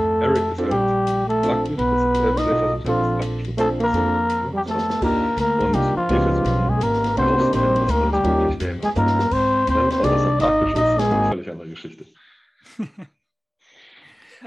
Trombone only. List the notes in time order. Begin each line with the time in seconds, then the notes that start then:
Already playing: A3
0.68 G3
1.27 A3
1.77 B3
2.36 D#4
2.85 F3
3.57 A3
3.80 A#3
4.53 G3
4.67 A3
5.03 A#3
5.39 A#3
5.76 G3
5.97 F3
6.69 G#3
6.81 A#3
7.16 C4
7.53 C4
7.88 A#3
8.12 G3
8.83 G#3
8.96 A#3
9.32 C4
9.68 C4
9.90 C4
10.03 D4
10.39 D#4
10.75 D#4
10.98 G#3